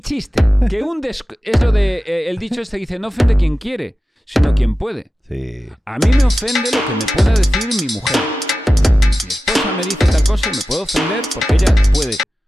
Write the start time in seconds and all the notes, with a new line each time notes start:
0.38 kick
1.54 kick
1.61 kick
3.20 kick
4.36 kick
4.44 kick
6.02 kick, closed hi-hat
6.12 struck metal
6.20 closed hi-hat
6.30 tambourine
6.38 closed hi-hat
6.48 tambourine
6.55 struck metal
6.65 tambourine
6.73 snare, closed hi-hat
7.01 closed hi-hat
7.08 closed hi-hat, struck metal
7.18 kick, tambourine
7.26 kick
7.36 closed hi-hat
7.43 closed hi-hat
7.54 struck metal
7.61 closed hi-hat
7.71 tambourine
7.79 closed hi-hat
7.89 tambourine
8.07 tambourine, struck metal
8.14 snare, closed hi-hat
8.42 closed hi-hat
8.49 closed hi-hat, struck metal
8.67 kick
8.77 closed hi-hat
8.85 kick, closed hi-hat
9.02 closed hi-hat, struck metal
9.12 tambourine
9.20 closed hi-hat
9.30 tambourine
9.48 tambourine, struck metal
9.55 snare, closed hi-hat
9.83 closed hi-hat
9.90 closed hi-hat
10.01 kick, tambourine, struck metal
10.05 kick, tambourine
10.11 tambourine
10.18 closed hi-hat
10.26 closed hi-hat
10.43 closed hi-hat, struck metal
10.53 tambourine
10.61 closed hi-hat
10.71 tambourine
10.89 tambourine
10.96 snare, closed hi-hat, struck metal
11.24 closed hi-hat
11.31 closed hi-hat
11.41 struck metal
11.49 kick
11.59 closed hi-hat
11.67 kick, closed hi-hat
11.77 struck metal
11.84 closed hi-hat
11.95 tambourine
12.02 closed hi-hat
12.12 tambourine
12.20 struck metal